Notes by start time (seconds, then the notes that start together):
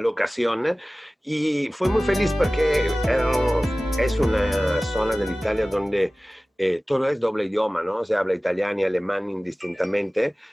1.84 G1 B3 G4, kick, shaker
2.00 shaker
2.14 D4, shaker
2.29 shaker
2.44 F#4 B4, kick, shaker
2.59 G4, shaker
2.74 A1, shaker
2.89 F#4, shaker
3.04 E4 A4, kick, shaker
3.18 shaker
3.33 D4, shaker
3.48 shaker
3.63 C4 E4, kick, shaker
3.78 C4, shaker
3.93 shaker
4.08 A3, shaker
4.22 D2 B3 B4, kick, shaker
4.37 shaker
4.52 D4, shaker
4.67 shaker
4.82 F#4, kick, shaker
4.97 G4, shaker
5.12 C2, shaker
5.27 F#4, shaker
5.41 E4 A4, kick, shaker
5.56 shaker
5.71 D4, shaker
5.86 shaker
6.01 C4 G4, kick, shaker
6.16 C4, shaker
6.31 C2, shaker
6.46 A3, shaker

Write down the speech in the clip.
locación. Y fue muy feliz porque era, es una zona de Italia donde eh, todo es doble idioma, ¿no? Se habla italiano y alemán indistintamente